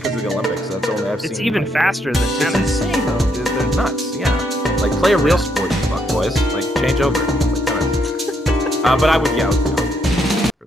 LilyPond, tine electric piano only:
\new Staff \with { instrumentName = "Tine electric piano" } { \time 4/4 \key c \lydian \tempo 4 = 114 << { r1 | r1 | r2 r8. <b' g''>8 <a' fis''>16 <g' e''>16 <fis' d''>16~ | <fis' d''>16 r2. r8. |
r2. r16 <bes' g''>16 <a' f''>16 <g' ees''>16 | } \\ { <c bes d' ees' f' gis' a''>2~ <c bes d' ees' f' gis' a''>8 <c bes d' ees' f' g'>4. | <c' d' g' b'>8 r16 <c' d' g' b'>8 r16 <c' d' g' a'>8. r16 <b c' d' g' b'>4~ <b c' d' g' b'>16 r16 | <c' d' g' b'>8 r16 <c' d' g' c''>8 r16 <c' d' g' b'>8. r4. r16 | <d' ees' f' bes'>8 r16 <d' ees' f' bes'>8 r16 <d' ees' f' bes'>8. r16 <d' ees' f' bes'>4~ <d' ees' f' bes'>16 r16 |
<d' ees' f' g'>8 r16 <d' ees' f' a'>8 r16 <d' ees' f' bes'>8. r4. r16 | } >> }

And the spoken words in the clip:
because of the Olympics. That's only I've It's seen. It's even like, faster than tennis. It's insane. So, like, they're, they're nuts. Yeah, like play a real Yeah. sport, you fuck boys. Like change over, play tennis. uh, but I would, yeah, I would be, I would do bowler for